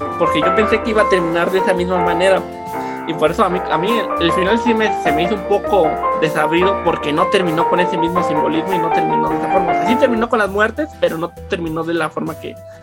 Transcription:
upright piano
Already playing: D5 D6
0.05 F3 B3 D4
0.24 C5 C6
0.42 C2 C3 E5 E6
0.61 D5 D6
0.82 E3 A#3 C4
1.00 C5 C6
1.19 G1 G2
1.58 E3 A#3 C4 A#4 A#5
1.96 F1 F2 A4 F5 A5
2.36 F3 A3 C4
2.73 C2 C3
3.12 F3 A3 C4
3.50 F1 F2
3.71 A#4 A#5
3.89 G1 G2 C5 C6
4.10 D5 D6
4.28 A#1 A#2 C5 C6
4.48 A#4 A#5
4.66 A1 A2 A4 A5
4.86 G4 G5
5.05 A#1 A#2 F4 F5
5.25 D4 D5
5.44 F3 A#3 D4
5.64 D#4 D#5
5.83 F1 F2 F4 F5
6.03 C5 C6
6.22 F3 A#3 D4
6.42 A#4 A#5
6.61 A#1 A#2 D5 A#5 D6
7.00 F3 A#3 D4
7.19 C5 C6
7.39 F1 F2
7.59 A#4 A#5
7.77 F3 A#3 D4 A4 A5
7.97 A#4 A#5
8.16 D#2 D#3 C5 C6
8.35 A#4 A#5
8.54 A#1 A#2
8.72 A4 A5
8.91 G3 A#3 D#4 G4 G5
9.10 A#4 A#5
9.31 D#2 D#3
9.50 G4 G5
9.68 D2 D3 F4 F5
9.86 A4 A5
10.06 F3 A#3 F4

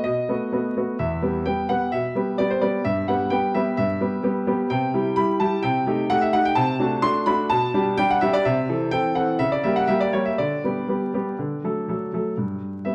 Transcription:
grand piano
0.04 B2 D#5
0.29 A3 B3 F#4
0.52 A3 B3 F#4
0.77 A3 B3 F#4
0.99 E2 E5
1.22 G3 B3 G4
1.46 G3 B3 G4 G5
1.69 G3 B3 G4 F#5
1.92 B2 E5
2.15 G3 B3 G4
2.38 G3 B3 G4 D5
2.50 C5
2.61 G3 B3 G4 D5
2.85 G2 E5
3.08 G3 B3 G4 F#5
3.30 G3 B3 G4 G5
3.54 G3 B3 G4 E5
3.77 G2 E5
4.01 G3 B3 G4
4.23 G3 B3 G4
4.47 G3 B3 G4
4.70 C3 G5
4.94 G3 E4 G4
5.16 G3 E4 G4 B5
5.40 G3 E4 G4 A5
5.63 C3 G5
5.87 A3 D#4 G4
6.10 A3 D#4 G4 F#5
6.21 E5
6.33 A3 D#4 G4 F#5
6.45 G5
6.55 C3 A5
6.79 A3 D4 F#4
7.02 A3 D4 F#4 C6
7.26 A3 D4 F#4 B5
7.50 B2 A5
7.74 G3 D4 G4
7.97 G3 D4 G4 G5
8.10 F#5
8.21 G3 D4 G4 E5
8.33 D5
8.45 C3 E5
8.69 E3 C4 A4
8.91 E3 C4 A4 G5
9.15 E3 C4 A4 F#5
9.39 C#3 E5
9.52 D5
9.64 G3 A#3 G4 E5
9.76 F#5
9.88 G3 A#3 G4 E5
10.00 D5
10.13 G3 A#3 G4 C#5
10.25 E5
10.38 D3 D5
10.64 G3 B3 G4
10.88 G3 B3 G4
11.14 G3 B3 G4
11.39 D3
11.64 F#3 A3 A4
11.88 F#3 A3 A4
12.13 F#3 A3 A4
12.38 G2
12.85 G3 B3 G4 E5

